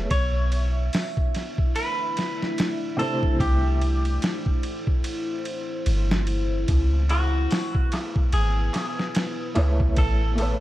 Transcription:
Already playing: ambient pad E5
0.11 808-style bass B1, ambient pad A3 D4 E4, clean electric guitar C#5, kick, ride
0.52 ride
0.93 snare, open hi-hat
1.17 kick
1.35 snare, ride
1.58 kick
1.76 clean electric guitar B4, ride
2.17 snare, ride
2.42 snare
2.58 snare, ride
2.97 felt piano C3 A3 E4 C5, clean electric guitar A4, ride
3.23 kick
3.40 808-style bass C2, clean electric guitar G4, ambient pad C5, kick, ride
3.81 ride
4.05 ride
4.22 snare, ride
4.46 kick
4.63 ride
4.87 kick
5.04 ride
5.45 ride
5.86 808-style bass G1, ride
6.11 snare
6.27 ride
6.67 808-style bass C#2, ambient pad B3 B4, kick, ride, darbuka tek
6.93 darbuka tek
7.09 clean electric guitar F#4, ride, darbuka tek
7.34 darbuka tek
7.51 snare, open hi-hat, darbuka tek
7.75 kick, darbuka tek
7.92 snare, ride, darbuka tek
8.16 kick, darbuka tek
8.32 808-style bass G#1, clean electric guitar G#4, ride, darbuka tek
8.57 darbuka tek
8.73 snare, ride, darbuka tek
8.98 snare, darbuka tek
9.15 snare, ride, darbuka tek
9.40 darbuka tek
9.55 808-style bass C#2, felt piano A3 E4 B4 C#5, ride, darbuka tek
9.80 kick, darbuka tek
9.97 808-style bass A1, clean electric guitar A4, kick, ride, darbuka tek
10.21 darbuka tek
10.35 felt piano A3 A4, ride, darbuka tek
10.40 felt piano B4 C#5

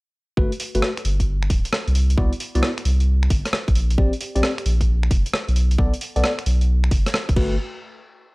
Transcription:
0.37 sub bass G1, tine electric piano A3 F#4 B4, kick
0.52 closed hi-hat
0.60 open hi-hat
0.75 sub bass G1, tine electric piano A3 F#4 B4, closed hi-hat
0.82 cross-stick
0.97 finger snap, closed hi-hat
1.05 sub bass G1, open hi-hat
1.20 kick, closed hi-hat
1.43 finger snap
1.50 sub bass D1, kick, open hi-hat
1.65 closed hi-hat
1.73 cross-stick
1.88 sub bass C2, closed hi-hat
1.95 open hi-hat
2.10 closed hi-hat
2.18 sub bass C2, tine electric piano B3 E4 F#4 D5, kick
2.33 closed hi-hat
2.40 open hi-hat
2.55 sub bass C2, tine electric piano B3 E4 F#4 D5, closed hi-hat
2.63 cross-stick
2.78 finger snap, closed hi-hat
2.85 sub bass C2, open hi-hat
3.00 closed hi-hat
3.23 finger snap
3.30 sub bass G1, kick, open hi-hat
3.45 cross-stick, closed hi-hat
3.53 cross-stick
3.68 sub bass A#1, kick, closed hi-hat
3.75 open hi-hat
3.90 closed hi-hat
3.98 sub bass A#1, tine electric piano C4 G4 D5, kick
4.13 closed hi-hat
4.21 open hi-hat
4.35 sub bass A#1, tine electric piano C4 G4 D5, closed hi-hat
4.43 cross-stick
4.58 finger snap, closed hi-hat
4.66 sub bass A#1, open hi-hat
4.81 kick, closed hi-hat
5.03 finger snap
5.11 sub bass F1, kick, open hi-hat
5.26 closed hi-hat
5.33 cross-stick
5.48 sub bass B1, closed hi-hat
5.56 open hi-hat
5.71 closed hi-hat
5.78 sub bass B1, tine electric piano B3 A4 D5, kick
5.94 closed hi-hat
6.01 open hi-hat
6.16 sub bass B1, tine electric piano B3 A4 D5, closed hi-hat
6.24 cross-stick
6.39 finger snap, closed hi-hat
6.46 sub bass B1, open hi-hat
6.61 closed hi-hat
6.84 finger snap
6.91 sub bass F#1, kick, open hi-hat
7.06 cross-stick, closed hi-hat
7.14 cross-stick
7.29 sub bass F#1, kick, closed hi-hat
7.36 sub bass G1, tine electric piano A3 F#4 B4, kick, crash

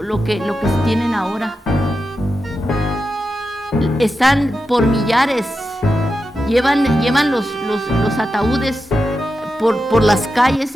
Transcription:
0.13 double bass A1, grand piano A1 A2
0.39 bandoneon C#4 C#5
0.64 double bass G1, grand piano G1 G2 D#3 A#3 C#4 G4, bandoneon D#4 D#5
1.41 bandoneon F4 F5
1.66 grand piano G1 G2 D#3 A#3 C#4 G4, double bass G1, bandoneon G4 G5
2.17 grand piano G1 G2, double bass G1
2.44 double bass F#1, bandoneon A#4 A#5
2.50 grand piano F1
2.57 grand piano F#1
2.63 grand piano G1
2.68 grand piano G#1 G#2 D#3 G#3 C4 G#4, double bass G#1, bandoneon G#4 G#5
3.72 grand piano D#1 D#2 D#3 G#3 C4 G#4, double bass D#2
4.26 grand piano G#1 G#2, double bass G#1
4.53 bandoneon D#4 D#5
4.79 grand piano C#2 C#3 E3 G#3 C#4 G#4, double bass C#2, bandoneon E4 E5
5.57 bandoneon F#4 F#5
5.82 grand piano G#1 G#2 E3 G#3 C#4 G#4, double bass G#1, bandoneon E4 E5
6.09 bandoneon G#4 G#5
6.22 bandoneon F#4 F#5
6.35 double bass C#2, grand piano C#2 C#3, bandoneon E4 E5
6.61 bandoneon G4 G5
6.86 double bass D#2, grand piano D#2 D#3 A#3 C#4 G4
7.89 grand piano A#1 A#2 D#3 A#3 C#4 G4, double bass A#1
8.41 grand piano D#2 D#3, double bass D#2
8.65 bandoneon C4 C5
8.91 grand piano G#1 G#2 D#3 G#3 C#4 G#4, double bass G#1, bandoneon C#4 C#5
9.18 bandoneon D#4 D#5
9.68 bandoneon C4 C5
9.94 grand piano G#1 G#2 D#3 G#3 C4 G#4, double bass G#1
10.20 bandoneon D#4 D#5
10.46 grand piano D#1 D#2, double bass D#2

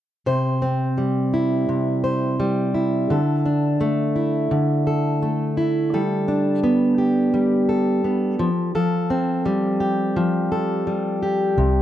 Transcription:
0.26 steel-string acoustic guitar C3 C5
0.62 steel-string acoustic guitar C4
0.98 steel-string acoustic guitar G3
1.34 steel-string acoustic guitar E4
1.69 steel-string acoustic guitar C3
2.04 steel-string acoustic guitar C5
2.40 steel-string acoustic guitar G3
2.74 steel-string acoustic guitar E4
3.10 steel-string acoustic guitar D3 A4
3.46 steel-string acoustic guitar D4
3.81 steel-string acoustic guitar A3
4.16 steel-string acoustic guitar E4
4.51 steel-string acoustic guitar D3
4.87 steel-string acoustic guitar A4
5.22 steel-string acoustic guitar A3
5.57 steel-string acoustic guitar E4
5.94 steel-string acoustic guitar G3 A4
6.28 steel-string acoustic guitar D4
6.64 steel-string acoustic guitar B3
6.98 steel-string acoustic guitar G4
7.34 steel-string acoustic guitar G3
7.69 steel-string acoustic guitar A4
8.04 steel-string acoustic guitar B3
8.39 steel-string acoustic guitar F3
8.75 steel-string acoustic guitar F3 A4
9.10 steel-string acoustic guitar C4
9.46 steel-string acoustic guitar G3
9.80 steel-string acoustic guitar G4
10.16 steel-string acoustic guitar F3
10.52 steel-string acoustic guitar A4
10.87 steel-string acoustic guitar G3
11.23 steel-string acoustic guitar G4
11.57 fingered electric bass C2, steel-string acoustic guitar C3

